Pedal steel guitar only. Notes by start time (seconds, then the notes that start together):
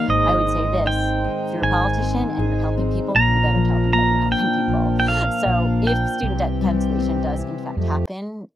0.10 D#5
0.87 G5
1.63 G#5
3.16 A#5
3.93 A#5
4.32 G5
5.00 G5
5.08 F5
5.87 G5